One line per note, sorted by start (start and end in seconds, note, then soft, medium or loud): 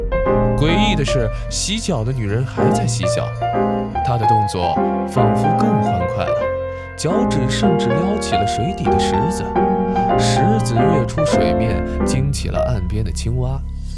0.00 0.22 F2 medium
0.12 0.24 C5 medium
0.25 1.44 A#1 medium
0.25 0.50 G#3 medium
0.25 0.50 C4 medium
0.25 0.50 D4 medium
0.25 0.50 G4 medium
0.25 0.90 C5 medium
0.67 0.91 G#3 medium
0.67 0.92 C4 soft
0.67 0.92 D4 medium
0.67 0.92 G#4 medium
1.08 1.45 D5 medium
1.49 2.26 F1 medium
2.30 2.68 G#1 medium
2.57 2.69 A#2 medium
2.57 2.69 G#3 medium
2.57 2.70 C4 medium
2.57 2.70 D4 medium
2.57 2.70 G4 medium
2.70 3.89 A#1 medium
2.70 2.79 F5 medium
3.03 3.43 D5 medium
3.42 3.79 F5 medium
3.53 3.78 G#3 medium
3.53 3.78 C4 medium
3.53 3.78 D4 medium
3.53 3.78 G4 medium
3.93 5.12 D#2 medium
3.93 4.23 G5 medium
4.23 4.64 G#5 loud
4.63 5.18 G5 medium
4.76 5.00 G3 medium
4.76 5.00 C4 medium
4.76 5.01 C#4 medium
4.76 5.01 F4 medium
5.16 6.35 A#1 medium
5.16 5.56 G#3 medium
5.16 5.56 C4 medium
5.16 5.56 D4 medium
5.16 5.57 G4 medium
5.16 5.43 F5 medium
5.44 5.82 G5 loud
5.59 5.83 G#3 medium
5.59 5.83 C4 medium
5.59 5.83 D4 soft
5.59 5.83 G#4 medium
5.86 5.98 F5 medium
6.00 6.25 C5 medium
6.27 6.39 D5 medium
6.39 7.17 F1 medium
6.39 7.46 C5 medium
7.10 7.61 G#3 soft
7.10 7.61 C4 medium
7.10 7.61 D4 medium
7.10 7.61 G4 medium
7.21 7.59 A#1 medium
7.61 8.80 D#2 medium
7.61 8.77 G3 medium
7.61 8.77 A#3 medium
7.61 8.77 C#4 medium
7.61 8.78 F4 medium
7.61 7.91 F5 medium
7.90 8.32 C#5 medium
8.32 8.69 F5 loud
8.85 9.91 E2 medium
8.85 9.48 G3 medium
8.85 9.48 A#3 soft
8.85 9.48 C#4 soft
8.85 9.49 F#4 medium
8.85 9.11 G5 medium
9.13 9.51 A5 medium
9.55 10.06 F#3 medium
9.55 10.06 G3 medium
9.55 10.06 A#3 medium
9.55 10.06 C#4 medium
9.55 9.93 G5 medium
9.95 10.07 A1 medium
9.95 10.08 G5 loud
10.09 11.27 A#1 medium
10.09 10.72 G#3 medium
10.09 10.72 C4 medium
10.09 10.72 D4 medium
10.09 10.72 G4 medium
10.09 10.34 F5 medium
10.36 10.78 G5 loud
10.76 10.90 G#3 medium
10.76 10.90 C4 medium
10.76 10.90 D4 medium
10.76 10.90 G4 medium
10.76 10.90 F5 medium
10.93 10.98 C5 medium
11.18 11.27 D5 medium
11.28 12.09 D2 medium
11.28 11.32 B4 medium
11.28 12.09 C5 medium
11.32 11.94 A3 medium
11.32 11.95 C4 medium
11.32 11.95 D4 medium
11.32 11.95 F4 medium
12.00 12.12 G3 medium
12.00 12.12 B3 medium
12.00 12.12 D4 medium
12.00 12.12 G4 medium
12.13 12.51 G1 medium
12.54 12.76 C2 medium
12.54 12.62 D#5 medium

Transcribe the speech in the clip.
诡异的是，洗脚的女人还在洗脚，她的动作仿佛更欢快了，脚趾甚至撩起了水底的石子，石子跃出水面，惊起了岸边的青蛙。